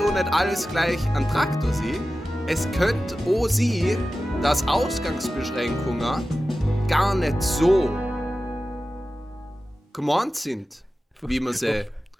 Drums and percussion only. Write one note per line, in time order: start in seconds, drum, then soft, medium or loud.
0.07 hi-hat pedal medium
0.07 ride medium
0.38 ride medium
0.49 snare soft
0.59 snare medium
0.69 hi-hat pedal medium
0.69 ride medium
0.88 snare medium
0.88 ride medium
1.01 ride medium
1.20 snare medium
1.31 hi-hat pedal medium
1.31 mid tom medium
1.51 mid tom medium
1.63 kick medium
1.63 snare soft
1.63 crash medium
1.82 kick medium
1.94 hi-hat pedal medium
1.94 ride medium
2.25 ride medium
2.57 snare soft
2.57 hi-hat pedal medium
2.57 ride medium
2.76 kick loud
2.76 crash medium
3.06 snare soft
3.18 snare soft
3.18 hi-hat pedal medium
3.18 ride medium
3.38 kick medium
3.50 ride medium
3.69 snare medium
3.80 snare soft
3.80 hi-hat pedal medium
3.80 ride medium
4.00 kick medium
4.00 ride medium
4.12 snare soft
4.12 ride medium
4.31 kick medium
4.43 snare soft
4.43 hi-hat pedal medium
4.43 ride medium
4.62 kick medium
4.62 ride medium
4.75 snare soft
4.75 ride medium
4.93 kick medium
5.05 hi-hat pedal medium
5.05 ride medium
5.24 snare medium
5.24 ride medium
5.55 ride medium
5.67 hi-hat pedal medium
5.67 ride medium
5.99 snare medium
6.18 snare medium
6.30 hi-hat pedal medium
6.30 mid tom medium
6.49 snare medium
6.60 kick medium
6.60 crash medium
7.23 mid tom medium
7.33 floor tom medium
7.42 kick medium